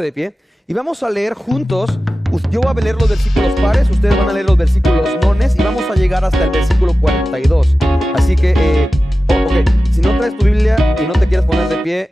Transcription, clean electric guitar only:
\new Staff \with { instrumentName = "Clean electric guitar" } { \time 4/4 \key fis \major \tempo 4 = 81 r1 | r8 <cis' fis' ais' cis''>16 <cis' fis' ais' cis''>16 r8 <cis' fis' ais' cis''>16 r8. <dis' fis' b' dis''>16 <dis' fis' b' dis''>16 r8 <dis' fis' b' dis''>16 <dis' fis' b' dis''>16 | r8 <cis' fis' ais' cis''>16 <cis' fis' ais' cis''>16 r8 <cis' fis' ais' cis''>16 r8. <cis' eis' gis' cis''>16 <cis' eis' gis' cis''>16 r8 <cis' eis' gis' cis''>16 <cis' eis' gis' cis''>16 | r8 <cis' fis' ais' cis''>16 <cis' fis' ais' cis''>16 r8 <cis' fis' ais' cis''>16 r8. <dis' fis' b' dis''>16 <dis' fis' b' dis''>16 r8 <dis' fis' b' dis''>16 <dis' fis' b' dis''>16 | }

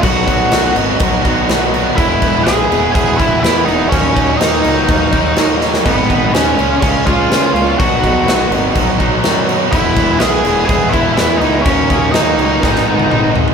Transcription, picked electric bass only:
\new Staff \with { instrumentName = "Picked electric bass" } { \clef bass \time 4/4 \key e \lydian \tempo 4 = 124 b,,8 b,,8 b,,8 gis,,8 b,,8 b,,8 b,,4 | e,,8 e,,8 b,,8 e,,8 e,,8 e,,8 e,8 e,,8 | dis,8 dis,8 dis,8 cis,8 dis,8 dis,8 dis,4 | gis,,8 gis,,8 dis,8 cis,8 cis,8 cis,8 cis8 cis,8 |
b,,8 b,,8 b,,8 gis,,8 b,,8 b,,8 fis,4 | e,,8 e,,8 b,,8 e,,8 e,,8 e,,8 e,8 cis,8 | dis,8 dis,8 dis,8 cis,8 gis,,8 gis,,8 gis,,4 | }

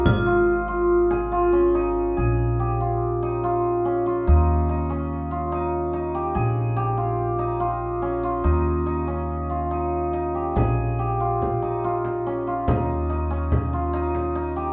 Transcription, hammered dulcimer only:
\new Staff \with { instrumentName = "Hammered dulcimer" } { \time 5/4 \key bes \dorian \tempo 4 = 143 ees'8 f'4 f'4 aes'8 f'8 des'8 ees'4 | aes'4 g'8 f'4 ees'8 f'4 des'8 f'8 | ees'4 ees'8 des'4 f'8 ees'4 ees'8 g'8 | aes'4 g'8 f'4 ees'8 f'4 des'8 f'8 |
ees'4 ees'8 des'4 f'8 ees'4 ees'8 g'8 | aes'4 g'8 f'4 ees'8 f'4 des'8 f'8 | ees'4 ees'8 des'4 f'8 ees'4 ees'8 g'8 | }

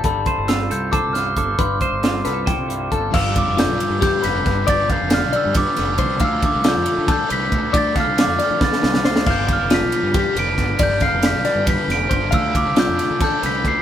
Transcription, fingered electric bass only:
\new Staff \with { instrumentName = "Fingered electric bass" } { \clef bass \time 7/8 \key g \mixolydian \tempo 4 = 137 g,,8 r16 g,,8. c,8. c,8. g,,8 | g,,8 r16 g,,8. c,8. c,8. g,,8 | g,,8. f,,8 b,,16 r16 g,8 r16 f,,8 g,,8 | g,,8. f,,8 b,,16 r16 g,8 r16 f,,8 c,8 |
d,8. c,8 f,16 r16 d8 r16 c,8 d,8 | d,8. c,8 f,16 r16 d8 r16 c,8 d,8 | g,,8. f,,8 b,,16 r16 g,8 r16 f,,8 g,,8 | g,,8. f,,8 b,,16 r16 g,8 r16 f,,8 g,,8 |
d,8. c,8 f,16 r16 d8 r16 c,8 d,8 | }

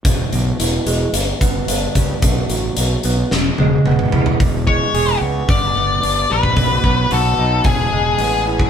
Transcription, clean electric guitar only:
\new Staff \with { instrumentName = "Clean electric guitar" } { \clef bass \time 4/4 \key e \major \tempo 4 = 111 e,8 b,8 e8 gis8 g,8 b8 d'8 g8 | b,8 fis8 fis8 b8 e,8 gis8 b8 e8 | e,8 gis8 gis'8 b8 g,8 b8 d'8 g8 | b,8 b8 fis'8 dis'8 e,8 gis8 b8 e8 | }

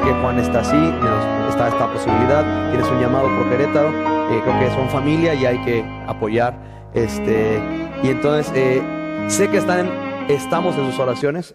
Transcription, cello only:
\new Staff \with { instrumentName = "Cello" } { \time 6/8 \key cis \minor \tempo 4. = 54 b4. cis'4. | dis'4. dis'4. | bis2~ bis16 r8. | gis8 b16 dis'16 e'16 cis'16 dis'16 b16 cis'8 dis'8~ |
dis'4 cis'8 bis4. | }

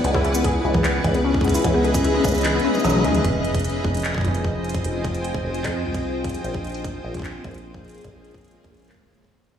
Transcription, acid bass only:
\new Staff \with { instrumentName = "Acid bass" } { \clef bass \time 4/4 \key f \minor \tempo 4 = 150 des,4. des,4 des,4. | des,4. des,4 r8 ces,8 ees,8 | f,,4. f,,4 f,,4. | f,,4. f,,8 f,8 c,4. |
bes,,4. bes,,4 bes,,4. | bes,,4. bes,,8. des,16 aes,,4~ aes,,16 r16 | }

